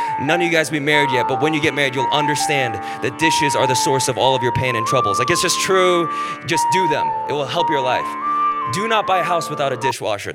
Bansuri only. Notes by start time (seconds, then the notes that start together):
0.07 A5
0.27 G5
0.93 A#5
1.13 A5
1.33 G5
1.98 A#5
2.18 A5
2.39 G5
3.21 A#5
3.63 A5
4.24 A#5
4.31 A5
4.39 A#5
4.67 C6
4.87 D6
5.30 C6
5.72 D6
6.53 A#5
6.96 A5
7.59 A#5
8.00 C6
8.21 D6
8.62 C6
9.02 D6
9.83 A#5